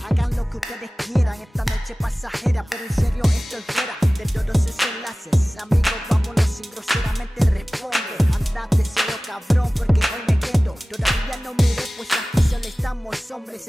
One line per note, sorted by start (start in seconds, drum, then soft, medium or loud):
0.11 kick medium
0.63 finger snap loud
1.16 kick loud
1.68 finger snap loud
2.46 kick medium
2.72 finger snap loud
2.98 kick medium
3.24 kick loud
3.24 closed hi-hat medium
3.24 crash loud
3.51 closed hi-hat medium
3.76 clap loud
3.76 closed hi-hat medium
4.02 kick medium
4.02 closed hi-hat medium
4.15 closed hi-hat medium
4.28 closed hi-hat medium
4.55 kick medium
4.55 closed hi-hat medium
4.68 closed hi-hat medium
4.80 clap loud
4.80 closed hi-hat loud
5.07 closed hi-hat medium
5.33 kick loud
5.33 closed hi-hat loud
5.59 closed hi-hat medium
5.72 kick loud
5.85 clap loud
5.85 closed hi-hat medium
6.11 kick medium
6.11 closed hi-hat medium
6.24 closed hi-hat medium
6.37 kick medium
6.37 closed hi-hat medium
6.63 closed hi-hat medium
6.76 closed hi-hat soft
6.89 clap loud
6.89 closed hi-hat medium
7.15 closed hi-hat medium
7.41 kick loud
7.41 closed hi-hat loud
7.68 closed hi-hat medium
7.93 clap loud
7.93 closed hi-hat medium
8.20 kick medium
8.20 closed hi-hat medium
8.33 closed hi-hat medium
8.46 closed hi-hat medium
8.72 kick medium
8.72 closed hi-hat medium
8.85 closed hi-hat medium
8.98 clap loud
8.98 closed hi-hat medium
9.24 closed hi-hat medium
9.50 kick loud
9.50 closed hi-hat loud
9.77 closed hi-hat medium
9.89 kick loud
10.02 clap loud
10.02 closed hi-hat medium
10.29 kick medium
10.29 closed hi-hat medium
10.42 closed hi-hat medium
10.54 kick medium
10.54 closed hi-hat medium
10.81 closed hi-hat medium
10.94 closed hi-hat medium
11.07 clap loud
11.07 closed hi-hat loud
11.33 closed hi-hat medium
11.59 kick loud
11.59 closed hi-hat loud
11.59 crash loud
11.59 tambourine medium
11.85 closed hi-hat medium
11.85 tambourine medium
11.98 tambourine soft
12.11 clap loud
12.11 closed hi-hat medium
12.11 tambourine medium
12.37 kick medium
12.37 closed hi-hat medium
12.37 tambourine soft
12.50 tambourine soft
12.63 closed hi-hat medium
12.63 tambourine medium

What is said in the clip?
Hagan lo que ustedes quieran, esta noche pasajera. Pero en serio estoy fuera de todos sus enlaces. Amigos, vámonos sin groseramente responde. Andate solo cabrón porque hoy me quedo. Todavía no miré, pues aquí solo estamos hombres.